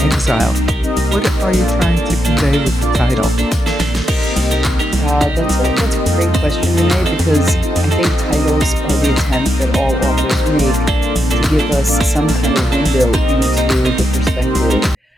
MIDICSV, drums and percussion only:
0, 0, Header, 1, 2, 480
1, 0, Start_track
1, 0, Tempo, 566038
1, 1542, Time_signature, 4, 2, 24, 8
1, 12677, End_track
2, 0, Start_track
2, 0, Title_t, "Drums"
2, 100, Note_on_c, 9, 36, 123
2, 101, Note_on_c, 9, 38, 88
2, 101, Note_on_c, 9, 54, 90
2, 102, Note_on_c, 9, 42, 84
2, 102, Note_on_c, 9, 82, 86
2, 103, Note_on_c, 9, 39, 109
2, 185, Note_off_c, 9, 36, 0
2, 185, Note_off_c, 9, 54, 0
2, 186, Note_off_c, 9, 38, 0
2, 187, Note_off_c, 9, 42, 0
2, 187, Note_off_c, 9, 82, 0
2, 188, Note_off_c, 9, 39, 0
2, 228, Note_on_c, 9, 82, 57
2, 313, Note_off_c, 9, 82, 0
2, 340, Note_on_c, 9, 46, 78
2, 340, Note_on_c, 9, 54, 57
2, 340, Note_on_c, 9, 82, 56
2, 425, Note_off_c, 9, 46, 0
2, 425, Note_off_c, 9, 54, 0
2, 425, Note_off_c, 9, 82, 0
2, 471, Note_on_c, 9, 82, 74
2, 556, Note_off_c, 9, 82, 0
2, 580, Note_on_c, 9, 36, 127
2, 585, Note_on_c, 9, 42, 81
2, 585, Note_on_c, 9, 82, 79
2, 665, Note_off_c, 9, 36, 0
2, 669, Note_off_c, 9, 42, 0
2, 669, Note_off_c, 9, 82, 0
2, 709, Note_on_c, 9, 82, 56
2, 794, Note_off_c, 9, 82, 0
2, 820, Note_on_c, 9, 46, 72
2, 820, Note_on_c, 9, 82, 53
2, 821, Note_on_c, 9, 54, 47
2, 905, Note_off_c, 9, 46, 0
2, 905, Note_off_c, 9, 82, 0
2, 906, Note_off_c, 9, 54, 0
2, 949, Note_on_c, 9, 82, 68
2, 1034, Note_off_c, 9, 82, 0
2, 1061, Note_on_c, 9, 38, 96
2, 1062, Note_on_c, 9, 36, 119
2, 1062, Note_on_c, 9, 39, 119
2, 1062, Note_on_c, 9, 54, 77
2, 1063, Note_on_c, 9, 42, 76
2, 1063, Note_on_c, 9, 82, 75
2, 1145, Note_off_c, 9, 38, 0
2, 1147, Note_off_c, 9, 36, 0
2, 1147, Note_off_c, 9, 39, 0
2, 1147, Note_off_c, 9, 54, 0
2, 1148, Note_off_c, 9, 42, 0
2, 1148, Note_off_c, 9, 82, 0
2, 1188, Note_on_c, 9, 82, 55
2, 1273, Note_off_c, 9, 82, 0
2, 1299, Note_on_c, 9, 54, 54
2, 1301, Note_on_c, 9, 46, 77
2, 1301, Note_on_c, 9, 82, 58
2, 1384, Note_off_c, 9, 54, 0
2, 1386, Note_off_c, 9, 46, 0
2, 1386, Note_off_c, 9, 82, 0
2, 1428, Note_on_c, 9, 82, 72
2, 1513, Note_off_c, 9, 82, 0
2, 1541, Note_on_c, 9, 36, 113
2, 1541, Note_on_c, 9, 42, 80
2, 1541, Note_on_c, 9, 54, 52
2, 1541, Note_on_c, 9, 82, 80
2, 1625, Note_off_c, 9, 54, 0
2, 1626, Note_off_c, 9, 36, 0
2, 1626, Note_off_c, 9, 42, 0
2, 1626, Note_off_c, 9, 82, 0
2, 1668, Note_on_c, 9, 82, 53
2, 1752, Note_off_c, 9, 82, 0
2, 1781, Note_on_c, 9, 46, 82
2, 1781, Note_on_c, 9, 82, 60
2, 1782, Note_on_c, 9, 54, 32
2, 1866, Note_off_c, 9, 46, 0
2, 1866, Note_off_c, 9, 82, 0
2, 1867, Note_off_c, 9, 54, 0
2, 1907, Note_on_c, 9, 82, 85
2, 1992, Note_off_c, 9, 82, 0
2, 2020, Note_on_c, 9, 36, 120
2, 2020, Note_on_c, 9, 38, 87
2, 2021, Note_on_c, 9, 42, 87
2, 2021, Note_on_c, 9, 54, 88
2, 2021, Note_on_c, 9, 82, 87
2, 2022, Note_on_c, 9, 39, 109
2, 2105, Note_off_c, 9, 36, 0
2, 2105, Note_off_c, 9, 38, 0
2, 2106, Note_off_c, 9, 39, 0
2, 2106, Note_off_c, 9, 42, 0
2, 2106, Note_off_c, 9, 54, 0
2, 2106, Note_off_c, 9, 82, 0
2, 2146, Note_on_c, 9, 82, 60
2, 2231, Note_off_c, 9, 82, 0
2, 2259, Note_on_c, 9, 46, 79
2, 2259, Note_on_c, 9, 82, 56
2, 2261, Note_on_c, 9, 54, 58
2, 2344, Note_off_c, 9, 46, 0
2, 2344, Note_off_c, 9, 82, 0
2, 2346, Note_off_c, 9, 54, 0
2, 2390, Note_on_c, 9, 82, 75
2, 2475, Note_off_c, 9, 82, 0
2, 2500, Note_on_c, 9, 36, 127
2, 2501, Note_on_c, 9, 54, 34
2, 2504, Note_on_c, 9, 42, 75
2, 2504, Note_on_c, 9, 82, 78
2, 2584, Note_off_c, 9, 36, 0
2, 2586, Note_off_c, 9, 54, 0
2, 2588, Note_off_c, 9, 42, 0
2, 2588, Note_off_c, 9, 82, 0
2, 2628, Note_on_c, 9, 82, 56
2, 2713, Note_off_c, 9, 82, 0
2, 2740, Note_on_c, 9, 46, 73
2, 2740, Note_on_c, 9, 82, 51
2, 2743, Note_on_c, 9, 54, 49
2, 2825, Note_off_c, 9, 46, 0
2, 2825, Note_off_c, 9, 82, 0
2, 2827, Note_off_c, 9, 54, 0
2, 2869, Note_on_c, 9, 82, 68
2, 2954, Note_off_c, 9, 82, 0
2, 2981, Note_on_c, 9, 38, 61
2, 2982, Note_on_c, 9, 36, 117
2, 2982, Note_on_c, 9, 42, 74
2, 2982, Note_on_c, 9, 54, 77
2, 2982, Note_on_c, 9, 82, 73
2, 3066, Note_off_c, 9, 38, 0
2, 3067, Note_off_c, 9, 36, 0
2, 3067, Note_off_c, 9, 42, 0
2, 3067, Note_off_c, 9, 54, 0
2, 3067, Note_off_c, 9, 82, 0
2, 3107, Note_on_c, 9, 82, 54
2, 3108, Note_on_c, 9, 38, 70
2, 3192, Note_off_c, 9, 82, 0
2, 3193, Note_off_c, 9, 38, 0
2, 3220, Note_on_c, 9, 38, 103
2, 3220, Note_on_c, 9, 54, 55
2, 3221, Note_on_c, 9, 46, 80
2, 3221, Note_on_c, 9, 82, 56
2, 3305, Note_off_c, 9, 38, 0
2, 3305, Note_off_c, 9, 46, 0
2, 3305, Note_off_c, 9, 54, 0
2, 3305, Note_off_c, 9, 82, 0
2, 3348, Note_on_c, 9, 38, 99
2, 3348, Note_on_c, 9, 82, 74
2, 3433, Note_off_c, 9, 38, 0
2, 3433, Note_off_c, 9, 82, 0
2, 3460, Note_on_c, 9, 49, 102
2, 3460, Note_on_c, 9, 54, 53
2, 3461, Note_on_c, 9, 36, 114
2, 3461, Note_on_c, 9, 42, 79
2, 3461, Note_on_c, 9, 82, 79
2, 3545, Note_off_c, 9, 49, 0
2, 3545, Note_off_c, 9, 54, 0
2, 3546, Note_off_c, 9, 36, 0
2, 3546, Note_off_c, 9, 42, 0
2, 3546, Note_off_c, 9, 82, 0
2, 3587, Note_on_c, 9, 82, 54
2, 3672, Note_off_c, 9, 82, 0
2, 3701, Note_on_c, 9, 46, 89
2, 3701, Note_on_c, 9, 54, 34
2, 3701, Note_on_c, 9, 82, 62
2, 3786, Note_off_c, 9, 46, 0
2, 3786, Note_off_c, 9, 54, 0
2, 3786, Note_off_c, 9, 82, 0
2, 3825, Note_on_c, 9, 82, 88
2, 3910, Note_off_c, 9, 82, 0
2, 3939, Note_on_c, 9, 38, 91
2, 3940, Note_on_c, 9, 36, 123
2, 3940, Note_on_c, 9, 42, 89
2, 3940, Note_on_c, 9, 82, 82
2, 3941, Note_on_c, 9, 39, 116
2, 3942, Note_on_c, 9, 54, 87
2, 4024, Note_off_c, 9, 36, 0
2, 4024, Note_off_c, 9, 38, 0
2, 4025, Note_off_c, 9, 39, 0
2, 4025, Note_off_c, 9, 42, 0
2, 4025, Note_off_c, 9, 82, 0
2, 4026, Note_off_c, 9, 54, 0
2, 4066, Note_on_c, 9, 82, 59
2, 4151, Note_off_c, 9, 82, 0
2, 4178, Note_on_c, 9, 46, 82
2, 4178, Note_on_c, 9, 82, 58
2, 4181, Note_on_c, 9, 54, 55
2, 4263, Note_off_c, 9, 46, 0
2, 4263, Note_off_c, 9, 82, 0
2, 4266, Note_off_c, 9, 54, 0
2, 4308, Note_on_c, 9, 82, 73
2, 4393, Note_off_c, 9, 82, 0
2, 4419, Note_on_c, 9, 36, 126
2, 4422, Note_on_c, 9, 42, 78
2, 4422, Note_on_c, 9, 82, 80
2, 4504, Note_off_c, 9, 36, 0
2, 4506, Note_off_c, 9, 42, 0
2, 4506, Note_off_c, 9, 82, 0
2, 4547, Note_on_c, 9, 82, 61
2, 4632, Note_off_c, 9, 82, 0
2, 4658, Note_on_c, 9, 46, 74
2, 4658, Note_on_c, 9, 82, 52
2, 4662, Note_on_c, 9, 54, 48
2, 4743, Note_off_c, 9, 46, 0
2, 4743, Note_off_c, 9, 82, 0
2, 4747, Note_off_c, 9, 54, 0
2, 4787, Note_on_c, 9, 82, 67
2, 4872, Note_off_c, 9, 82, 0
2, 4900, Note_on_c, 9, 38, 94
2, 4901, Note_on_c, 9, 39, 121
2, 4901, Note_on_c, 9, 54, 77
2, 4902, Note_on_c, 9, 36, 122
2, 4902, Note_on_c, 9, 42, 73
2, 4902, Note_on_c, 9, 82, 73
2, 4985, Note_off_c, 9, 38, 0
2, 4986, Note_off_c, 9, 39, 0
2, 4986, Note_off_c, 9, 54, 0
2, 4987, Note_off_c, 9, 36, 0
2, 4987, Note_off_c, 9, 42, 0
2, 4987, Note_off_c, 9, 82, 0
2, 5028, Note_on_c, 9, 82, 56
2, 5112, Note_off_c, 9, 82, 0
2, 5140, Note_on_c, 9, 54, 57
2, 5141, Note_on_c, 9, 46, 82
2, 5141, Note_on_c, 9, 82, 58
2, 5225, Note_off_c, 9, 54, 0
2, 5226, Note_off_c, 9, 46, 0
2, 5226, Note_off_c, 9, 82, 0
2, 5268, Note_on_c, 9, 82, 79
2, 5353, Note_off_c, 9, 82, 0
2, 5381, Note_on_c, 9, 36, 116
2, 5381, Note_on_c, 9, 42, 82
2, 5381, Note_on_c, 9, 54, 52
2, 5381, Note_on_c, 9, 82, 79
2, 5466, Note_off_c, 9, 36, 0
2, 5466, Note_off_c, 9, 42, 0
2, 5466, Note_off_c, 9, 54, 0
2, 5466, Note_off_c, 9, 82, 0
2, 5508, Note_on_c, 9, 82, 51
2, 5593, Note_off_c, 9, 82, 0
2, 5621, Note_on_c, 9, 46, 86
2, 5621, Note_on_c, 9, 82, 62
2, 5622, Note_on_c, 9, 54, 32
2, 5706, Note_off_c, 9, 46, 0
2, 5706, Note_off_c, 9, 82, 0
2, 5707, Note_off_c, 9, 54, 0
2, 5746, Note_on_c, 9, 82, 88
2, 5831, Note_off_c, 9, 82, 0
2, 5860, Note_on_c, 9, 36, 122
2, 5860, Note_on_c, 9, 38, 91
2, 5861, Note_on_c, 9, 42, 88
2, 5861, Note_on_c, 9, 82, 86
2, 5862, Note_on_c, 9, 39, 116
2, 5862, Note_on_c, 9, 54, 92
2, 5945, Note_off_c, 9, 36, 0
2, 5945, Note_off_c, 9, 38, 0
2, 5946, Note_off_c, 9, 39, 0
2, 5946, Note_off_c, 9, 42, 0
2, 5946, Note_off_c, 9, 82, 0
2, 5947, Note_off_c, 9, 54, 0
2, 5986, Note_on_c, 9, 82, 59
2, 6071, Note_off_c, 9, 82, 0
2, 6098, Note_on_c, 9, 46, 78
2, 6098, Note_on_c, 9, 82, 56
2, 6101, Note_on_c, 9, 54, 57
2, 6183, Note_off_c, 9, 46, 0
2, 6183, Note_off_c, 9, 82, 0
2, 6186, Note_off_c, 9, 54, 0
2, 6230, Note_on_c, 9, 82, 76
2, 6314, Note_off_c, 9, 82, 0
2, 6340, Note_on_c, 9, 36, 126
2, 6342, Note_on_c, 9, 54, 35
2, 6343, Note_on_c, 9, 42, 78
2, 6343, Note_on_c, 9, 82, 80
2, 6425, Note_off_c, 9, 36, 0
2, 6427, Note_off_c, 9, 54, 0
2, 6428, Note_off_c, 9, 42, 0
2, 6428, Note_off_c, 9, 82, 0
2, 6468, Note_on_c, 9, 82, 61
2, 6553, Note_off_c, 9, 82, 0
2, 6579, Note_on_c, 9, 46, 73
2, 6579, Note_on_c, 9, 82, 53
2, 6583, Note_on_c, 9, 54, 47
2, 6664, Note_off_c, 9, 46, 0
2, 6664, Note_off_c, 9, 82, 0
2, 6667, Note_off_c, 9, 54, 0
2, 6709, Note_on_c, 9, 82, 64
2, 6794, Note_off_c, 9, 82, 0
2, 6820, Note_on_c, 9, 38, 98
2, 6822, Note_on_c, 9, 39, 121
2, 6822, Note_on_c, 9, 42, 73
2, 6822, Note_on_c, 9, 82, 73
2, 6823, Note_on_c, 9, 36, 117
2, 6823, Note_on_c, 9, 54, 76
2, 6905, Note_off_c, 9, 38, 0
2, 6907, Note_off_c, 9, 39, 0
2, 6907, Note_off_c, 9, 42, 0
2, 6907, Note_off_c, 9, 82, 0
2, 6908, Note_off_c, 9, 36, 0
2, 6908, Note_off_c, 9, 54, 0
2, 6948, Note_on_c, 9, 82, 58
2, 7033, Note_off_c, 9, 82, 0
2, 7061, Note_on_c, 9, 46, 80
2, 7061, Note_on_c, 9, 82, 58
2, 7062, Note_on_c, 9, 54, 58
2, 7146, Note_off_c, 9, 46, 0
2, 7146, Note_off_c, 9, 82, 0
2, 7147, Note_off_c, 9, 54, 0
2, 7188, Note_on_c, 9, 82, 73
2, 7272, Note_off_c, 9, 82, 0
2, 7301, Note_on_c, 9, 42, 82
2, 7301, Note_on_c, 9, 82, 83
2, 7302, Note_on_c, 9, 36, 114
2, 7304, Note_on_c, 9, 54, 55
2, 7386, Note_off_c, 9, 36, 0
2, 7386, Note_off_c, 9, 42, 0
2, 7386, Note_off_c, 9, 82, 0
2, 7389, Note_off_c, 9, 54, 0
2, 7427, Note_on_c, 9, 82, 53
2, 7512, Note_off_c, 9, 82, 0
2, 7543, Note_on_c, 9, 46, 89
2, 7543, Note_on_c, 9, 82, 64
2, 7545, Note_on_c, 9, 54, 32
2, 7627, Note_off_c, 9, 46, 0
2, 7627, Note_off_c, 9, 82, 0
2, 7630, Note_off_c, 9, 54, 0
2, 7668, Note_on_c, 9, 82, 86
2, 7752, Note_off_c, 9, 82, 0
2, 7781, Note_on_c, 9, 36, 118
2, 7781, Note_on_c, 9, 38, 90
2, 7782, Note_on_c, 9, 42, 90
2, 7782, Note_on_c, 9, 82, 86
2, 7783, Note_on_c, 9, 39, 107
2, 7786, Note_on_c, 9, 54, 92
2, 7866, Note_off_c, 9, 36, 0
2, 7866, Note_off_c, 9, 38, 0
2, 7867, Note_off_c, 9, 42, 0
2, 7867, Note_off_c, 9, 82, 0
2, 7868, Note_off_c, 9, 39, 0
2, 7870, Note_off_c, 9, 54, 0
2, 7908, Note_on_c, 9, 82, 58
2, 7993, Note_off_c, 9, 82, 0
2, 8020, Note_on_c, 9, 46, 78
2, 8020, Note_on_c, 9, 82, 56
2, 8025, Note_on_c, 9, 54, 57
2, 8105, Note_off_c, 9, 46, 0
2, 8105, Note_off_c, 9, 82, 0
2, 8109, Note_off_c, 9, 54, 0
2, 8151, Note_on_c, 9, 82, 76
2, 8236, Note_off_c, 9, 82, 0
2, 8261, Note_on_c, 9, 36, 124
2, 8264, Note_on_c, 9, 42, 78
2, 8264, Note_on_c, 9, 82, 83
2, 8346, Note_off_c, 9, 36, 0
2, 8349, Note_off_c, 9, 42, 0
2, 8349, Note_off_c, 9, 82, 0
2, 8389, Note_on_c, 9, 82, 58
2, 8474, Note_off_c, 9, 82, 0
2, 8500, Note_on_c, 9, 46, 71
2, 8500, Note_on_c, 9, 82, 53
2, 8504, Note_on_c, 9, 54, 46
2, 8585, Note_off_c, 9, 46, 0
2, 8585, Note_off_c, 9, 82, 0
2, 8589, Note_off_c, 9, 54, 0
2, 8629, Note_on_c, 9, 82, 69
2, 8714, Note_off_c, 9, 82, 0
2, 8741, Note_on_c, 9, 38, 101
2, 8743, Note_on_c, 9, 36, 116
2, 8743, Note_on_c, 9, 39, 123
2, 8743, Note_on_c, 9, 42, 75
2, 8743, Note_on_c, 9, 82, 72
2, 8744, Note_on_c, 9, 54, 78
2, 8826, Note_off_c, 9, 38, 0
2, 8828, Note_off_c, 9, 36, 0
2, 8828, Note_off_c, 9, 39, 0
2, 8828, Note_off_c, 9, 42, 0
2, 8828, Note_off_c, 9, 82, 0
2, 8829, Note_off_c, 9, 54, 0
2, 8869, Note_on_c, 9, 82, 58
2, 8954, Note_off_c, 9, 82, 0
2, 8981, Note_on_c, 9, 54, 59
2, 8982, Note_on_c, 9, 46, 82
2, 8982, Note_on_c, 9, 82, 56
2, 9066, Note_off_c, 9, 54, 0
2, 9067, Note_off_c, 9, 46, 0
2, 9067, Note_off_c, 9, 82, 0
2, 9108, Note_on_c, 9, 82, 79
2, 9193, Note_off_c, 9, 82, 0
2, 9221, Note_on_c, 9, 54, 53
2, 9222, Note_on_c, 9, 36, 109
2, 9222, Note_on_c, 9, 42, 84
2, 9222, Note_on_c, 9, 82, 79
2, 9306, Note_off_c, 9, 54, 0
2, 9307, Note_off_c, 9, 36, 0
2, 9307, Note_off_c, 9, 42, 0
2, 9307, Note_off_c, 9, 82, 0
2, 9348, Note_on_c, 9, 82, 54
2, 9433, Note_off_c, 9, 82, 0
2, 9462, Note_on_c, 9, 46, 86
2, 9462, Note_on_c, 9, 82, 65
2, 9547, Note_off_c, 9, 46, 0
2, 9547, Note_off_c, 9, 82, 0
2, 9587, Note_on_c, 9, 82, 86
2, 9672, Note_off_c, 9, 82, 0
2, 9701, Note_on_c, 9, 36, 121
2, 9701, Note_on_c, 9, 38, 88
2, 9702, Note_on_c, 9, 42, 84
2, 9702, Note_on_c, 9, 82, 86
2, 9703, Note_on_c, 9, 39, 112
2, 9703, Note_on_c, 9, 54, 87
2, 9786, Note_off_c, 9, 36, 0
2, 9786, Note_off_c, 9, 38, 0
2, 9787, Note_off_c, 9, 39, 0
2, 9787, Note_off_c, 9, 42, 0
2, 9787, Note_off_c, 9, 54, 0
2, 9787, Note_off_c, 9, 82, 0
2, 9828, Note_on_c, 9, 82, 59
2, 9912, Note_off_c, 9, 82, 0
2, 9939, Note_on_c, 9, 46, 78
2, 9939, Note_on_c, 9, 82, 59
2, 9943, Note_on_c, 9, 54, 54
2, 10024, Note_off_c, 9, 46, 0
2, 10024, Note_off_c, 9, 82, 0
2, 10027, Note_off_c, 9, 54, 0
2, 10070, Note_on_c, 9, 82, 72
2, 10154, Note_off_c, 9, 82, 0
2, 10180, Note_on_c, 9, 36, 126
2, 10182, Note_on_c, 9, 54, 34
2, 10183, Note_on_c, 9, 42, 78
2, 10183, Note_on_c, 9, 82, 77
2, 10265, Note_off_c, 9, 36, 0
2, 10267, Note_off_c, 9, 54, 0
2, 10268, Note_off_c, 9, 42, 0
2, 10268, Note_off_c, 9, 82, 0
2, 10308, Note_on_c, 9, 82, 58
2, 10393, Note_off_c, 9, 82, 0
2, 10419, Note_on_c, 9, 46, 74
2, 10419, Note_on_c, 9, 82, 51
2, 10424, Note_on_c, 9, 54, 48
2, 10504, Note_off_c, 9, 46, 0
2, 10504, Note_off_c, 9, 82, 0
2, 10508, Note_off_c, 9, 54, 0
2, 10549, Note_on_c, 9, 82, 65
2, 10633, Note_off_c, 9, 82, 0
2, 10660, Note_on_c, 9, 38, 99
2, 10661, Note_on_c, 9, 39, 126
2, 10662, Note_on_c, 9, 36, 114
2, 10662, Note_on_c, 9, 42, 72
2, 10662, Note_on_c, 9, 54, 81
2, 10662, Note_on_c, 9, 82, 75
2, 10744, Note_off_c, 9, 38, 0
2, 10746, Note_off_c, 9, 39, 0
2, 10747, Note_off_c, 9, 36, 0
2, 10747, Note_off_c, 9, 42, 0
2, 10747, Note_off_c, 9, 54, 0
2, 10747, Note_off_c, 9, 82, 0
2, 10787, Note_on_c, 9, 82, 58
2, 10872, Note_off_c, 9, 82, 0
2, 10901, Note_on_c, 9, 46, 81
2, 10901, Note_on_c, 9, 54, 56
2, 10901, Note_on_c, 9, 82, 56
2, 10985, Note_off_c, 9, 46, 0
2, 10985, Note_off_c, 9, 82, 0
2, 10986, Note_off_c, 9, 54, 0
2, 11026, Note_on_c, 9, 82, 78
2, 11111, Note_off_c, 9, 82, 0
2, 11140, Note_on_c, 9, 42, 81
2, 11140, Note_on_c, 9, 82, 84
2, 11141, Note_on_c, 9, 36, 118
2, 11143, Note_on_c, 9, 54, 55
2, 11225, Note_off_c, 9, 42, 0
2, 11225, Note_off_c, 9, 82, 0
2, 11226, Note_off_c, 9, 36, 0
2, 11227, Note_off_c, 9, 54, 0
2, 11267, Note_on_c, 9, 82, 51
2, 11351, Note_off_c, 9, 82, 0
2, 11381, Note_on_c, 9, 46, 88
2, 11381, Note_on_c, 9, 82, 62
2, 11466, Note_off_c, 9, 46, 0
2, 11466, Note_off_c, 9, 82, 0
2, 11506, Note_on_c, 9, 82, 87
2, 11591, Note_off_c, 9, 82, 0
2, 11620, Note_on_c, 9, 36, 125
2, 11620, Note_on_c, 9, 38, 95
2, 11621, Note_on_c, 9, 42, 86
2, 11621, Note_on_c, 9, 82, 85
2, 11622, Note_on_c, 9, 39, 112
2, 11622, Note_on_c, 9, 54, 91
2, 11705, Note_off_c, 9, 36, 0
2, 11705, Note_off_c, 9, 38, 0
2, 11706, Note_off_c, 9, 39, 0
2, 11706, Note_off_c, 9, 42, 0
2, 11706, Note_off_c, 9, 82, 0
2, 11707, Note_off_c, 9, 54, 0
2, 11746, Note_on_c, 9, 82, 59
2, 11831, Note_off_c, 9, 82, 0
2, 11858, Note_on_c, 9, 46, 77
2, 11858, Note_on_c, 9, 82, 57
2, 11862, Note_on_c, 9, 54, 58
2, 11942, Note_off_c, 9, 46, 0
2, 11942, Note_off_c, 9, 82, 0
2, 11947, Note_off_c, 9, 54, 0
2, 11988, Note_on_c, 9, 82, 80
2, 12073, Note_off_c, 9, 82, 0
2, 12100, Note_on_c, 9, 36, 127
2, 12102, Note_on_c, 9, 42, 83
2, 12102, Note_on_c, 9, 82, 80
2, 12103, Note_on_c, 9, 54, 35
2, 12184, Note_off_c, 9, 36, 0
2, 12187, Note_off_c, 9, 42, 0
2, 12187, Note_off_c, 9, 82, 0
2, 12188, Note_off_c, 9, 54, 0
2, 12228, Note_on_c, 9, 82, 59
2, 12313, Note_off_c, 9, 82, 0
2, 12339, Note_on_c, 9, 46, 71
2, 12339, Note_on_c, 9, 82, 53
2, 12343, Note_on_c, 9, 54, 49
2, 12424, Note_off_c, 9, 46, 0
2, 12424, Note_off_c, 9, 82, 0
2, 12428, Note_off_c, 9, 54, 0
2, 12469, Note_on_c, 9, 82, 68
2, 12554, Note_off_c, 9, 82, 0
2, 12580, Note_on_c, 9, 38, 98
2, 12582, Note_on_c, 9, 39, 117
2, 12583, Note_on_c, 9, 36, 121
2, 12583, Note_on_c, 9, 42, 70
2, 12583, Note_on_c, 9, 54, 77
2, 12583, Note_on_c, 9, 82, 77
2, 12665, Note_off_c, 9, 38, 0
2, 12667, Note_off_c, 9, 36, 0
2, 12667, Note_off_c, 9, 39, 0
2, 12667, Note_off_c, 9, 42, 0
2, 12667, Note_off_c, 9, 82, 0
2, 12668, Note_off_c, 9, 54, 0
2, 12677, End_track
0, 0, End_of_file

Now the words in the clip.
Exile. What are you trying to convey with the title? Uh, that's a that's a great question, Renee, because I think titles are the attempt that all authors make to give us some kind of window into the perspective